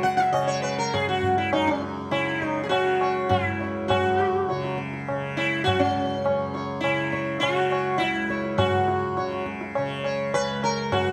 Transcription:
Already playing: C#2 F#2 C#3
0.03 F#5, tabla ke
0.17 E5, tabla te
0.33 C#3 D#5, tabla na
0.47 C#5
0.62 B4, tabla na
0.78 A#4
0.93 C#2 G#4, tabla na, tabla ge
1.09 F#4
1.23 tabla ge
1.38 E4
1.53 F#2 D#4, tabla na
1.67 C#4
1.82 tabla te
2.11 C#3 E4, tabla na
2.42 D#4 C#5, tabla ke
2.64 G#4
2.69 C#3 F#4, tabla na
3.01 C#5, tabla na
3.29 C#2 E4, tabla na, tabla ge
3.60 C#5, tabla te
3.88 F#2 F#4, tabla na, tabla ge
4.20 tabla te
4.49 C#3 C#5, tabla te
4.64 tabla te
4.78 tabla ke
4.93 tabla te
5.08 C#3, tabla na
5.37 E4, tabla na
5.64 F#4, tabla na, tabla ge
5.69 C#2
5.79 C#4
5.97 tabla ge
6.24 F#2 C#5, tabla na
6.54 C#5, tabla te
6.81 E4, tabla na
6.86 C#3
7.12 C#5, tabla ke
7.40 C#3 F#4, tabla na
7.70 C#5, tabla na
7.98 C#2 E4, tabla te
8.16 tabla te
8.30 C#5, tabla ke
8.44 tabla te
8.58 F#2 F#4, tabla na, tabla ge
8.88 tabla te
9.17 C#3 C#5, tabla te
9.32 tabla te
9.46 tabla ke
9.61 tabla te
9.75 C#3 C#5, tabla na
10.04 C#5, tabla na
10.34 C#2 B4, tabla na
10.63 A#4, tabla na
10.92 F#2 F#4, tabla na, tabla ge

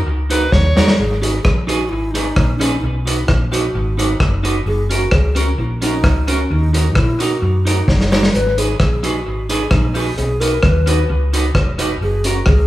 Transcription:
0.06 C#2, muted clean electric guitar stroke
0.30 D#4 F#4 A#4 B4, closed hi-hat, tambourine
0.52 D#2 C#5, kick, snare
0.76 E2 D#4 F#4 A#4, snare, tambourine
0.88 snare
0.98 G#1 G#4
1.22 D#4 F#4 G#4 B4, closed hi-hat, tambourine
1.43 A#1 G#4, kick, cross-stick
1.67 D#4 F#4 G#4 B4, closed hi-hat, tambourine
1.89 G#1 E4
2.11 D#4, closed hi-hat
2.15 G#4 B4, tambourine
2.36 A#1, kick, cross-stick
2.58 C#4 D#4 G#4 B4, closed hi-hat, tambourine
2.79 D#4
2.83 B1
3.04 D#4 F#4 B4, closed hi-hat, tambourine
3.26 A#1 E4, muted clean electric guitar stroke, kick, cross-stick
3.52 D#4 F#4 B4, closed hi-hat, tambourine
3.74 G#1, muted clean electric guitar stroke
3.97 D#4 F#4 B4, closed hi-hat, tambourine
4.20 F#1, kick, cross-stick
4.43 D#4 F#4 B4, closed hi-hat, tambourine
4.66 F#1 G#4
4.90 C#4 F#4 A#4, closed hi-hat, tambourine
5.11 C#2 G#4, kick, cross-stick
5.35 C#4 F#4 A#4, closed hi-hat, tambourine
5.58 A#1 E4
5.82 C#4 D#4 F#4 A#4, closed hi-hat, tambourine
6.04 C#2, kick, cross-stick
6.28 C#4 F#4 A#4, closed hi-hat, tambourine
6.50 D#2 D#4
6.73 D#4 F#4 A#4, closed hi-hat, tambourine
6.95 A#2 E4, muted clean electric guitar stroke, kick, cross-stick
7.20 D#4 F#4 A#4, closed hi-hat, tambourine
7.42 F#2, muted clean electric guitar stroke
7.65 D#4 F#4 A#4, closed hi-hat, tambourine
7.88 F#1, kick, snare
8.01 snare
8.12 D#4 F#4 A#4, snare, tambourine
8.23 snare
8.34 G#1 B4, hi-hat pedal
8.58 D#4 G#4 B4, closed hi-hat, tambourine
8.80 A#1 G#4, kick, cross-stick
9.03 D#4 F#4 G#4 B4, closed hi-hat, tambourine
9.27 G#1
9.49 D#4 G#4 B4, closed hi-hat, tambourine
9.71 A#1 D#4, kick, cross-stick
9.95 D#4 F#4 G#4 B4, open hi-hat, tambourine
10.17 B1 G#4, hi-hat pedal
10.40 D#4 F#4 A#4 B4, closed hi-hat, tambourine
10.63 D#2 B4, muted clean electric guitar stroke, kick, cross-stick
10.87 D#4 F#4 B4, closed hi-hat, tambourine
11.09 C#2, muted clean electric guitar stroke
11.33 D#4 F#4 B4, closed hi-hat, tambourine
11.55 E1, kick, cross-stick
11.79 D#4 F#4 B4, closed hi-hat, tambourine
12.01 F#1 G#4
12.24 C#4 F#4 A#4, closed hi-hat, tambourine
12.46 C#2 G#4, kick, cross-stick

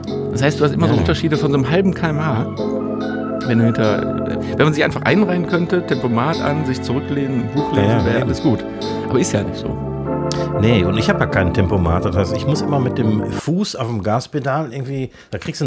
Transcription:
Already playing: B3 C#4 E4 F#4 A4
0.05 F#1 G#3 A#3 C#4 E4 F#4, tambourine
0.10 G#4
0.51 tambourine
0.92 tambourine
1.33 E1 A#3 C#4 E4 F#4 G#4, tambourine
2.16 G1 E5
2.38 C#5
2.57 G#1 G#2 F#3 A3 B3 C4 E4 F#4 G#4 C5, tambourine
2.64 C4
2.80 D#5
3.00 F#5, tambourine
3.22 E5
3.42 F#5, tambourine
3.57 F#5
3.63 E5
3.83 F#1 A3 C4 E4 F#4 G#4, tambourine
4.25 F#3 A3 C4 E4 G#4
4.67 G1
5.07 G#1 G#2 F#3 A3 C4 E4 F#4 G#4 C5 E5 F#5 A5, tambourine
5.50 tambourine
5.91 tambourine
6.32 F#1 A3 C4 E4 F#4 A4, tambourine
7.16 G#1
7.56 A1 A2 G3 A3 C#4 E4 G4 A4 C#5 G5, tambourine
7.99 tambourine
8.39 tambourine
8.81 G1 A3 A#3 E4 G4 A4, tambourine
8.88 C#4
9.45 E4 C#5
9.65 C#2 C#4 A4
9.86 G4
10.04 D2 D3 F3 A3 C4 D4 F4 A4 C5 E5
10.08 F4 A4
10.88 A4 D5
11.28 F#1 F#3 A3 C4 D4 E4 F#4 A4
12.12 F#1 C5
12.51 G1 G2 G3 A3 A#3 D4 F4 G4 A#4
12.59 A#3

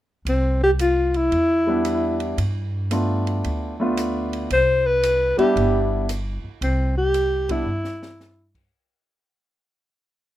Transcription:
0.25 C2 C4, ride
0.64 G4
0.79 F4, hi-hat pedal, ride
1.14 E4, ride
1.32 E2, ride
1.67 G3 B3 D4 E4
1.85 hi-hat pedal, ride
2.20 ride
2.38 G2, ride
2.91 A3 B3 D4 F4, hi-hat pedal, ride
3.27 ride
3.44 D2, ride
3.80 A3 B3 D4 F4
3.97 hi-hat pedal, ride
4.33 ride
4.50 C2 C5, ride
4.86 B4
5.03 hi-hat pedal, ride
5.37 G3 B3 D4 E4 G4, muted upright bass stroke, ride
5.56 G1, ride
6.09 hi-hat pedal, ride
6.44 muted upright bass stroke
6.61 C2 C4, ride
6.98 G4
7.14 hi-hat pedal, ride
7.49 G3 B3 D4 E4, kick, ride
7.66 G2
7.84 snare
8.03 snare
8.20 snare, hi-hat pedal
8.55 kick, crash

